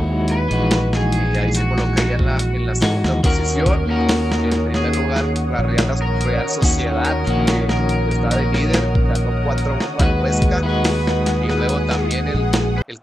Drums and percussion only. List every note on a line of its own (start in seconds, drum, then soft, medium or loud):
0.28 closed hi-hat medium
0.51 closed hi-hat soft
0.71 snare loud
0.71 closed hi-hat medium
0.93 snare medium
1.12 closed hi-hat medium
1.35 closed hi-hat soft
1.55 closed hi-hat medium
1.78 snare medium
1.97 snare loud
1.97 closed hi-hat medium
2.19 kick loud
2.39 closed hi-hat medium
2.82 snare loud
2.82 open hi-hat medium
3.04 snare medium
3.24 kick loud
3.24 closed hi-hat medium
3.66 kick medium
3.66 closed hi-hat medium
4.09 snare loud
4.09 open hi-hat medium
4.32 snare medium
4.51 snare soft
4.51 closed hi-hat medium
4.74 snare soft
4.93 closed hi-hat medium
5.16 snare medium
5.36 closed hi-hat medium
5.78 snare loud
5.78 closed hi-hat medium
6.21 closed hi-hat medium
6.62 kick loud
6.62 closed hi-hat medium
7.05 closed hi-hat medium
7.27 closed hi-hat soft
7.47 snare loud
7.47 closed hi-hat medium
7.69 snare medium
7.89 closed hi-hat medium
8.11 closed hi-hat soft
8.31 closed hi-hat medium
8.54 snare medium
8.73 snare loud
8.73 closed hi-hat medium
8.95 kick medium
9.15 closed hi-hat medium
9.58 closed hi-hat medium
9.80 snare medium
9.99 kick loud
9.99 closed hi-hat medium
10.42 kick loud
10.42 closed hi-hat medium
10.84 snare loud
10.84 open hi-hat medium
11.07 snare medium
11.26 snare soft
11.26 closed hi-hat medium
11.49 snare soft
11.69 closed hi-hat medium
11.91 snare medium
12.11 closed hi-hat medium
12.53 snare loud
12.53 closed hi-hat medium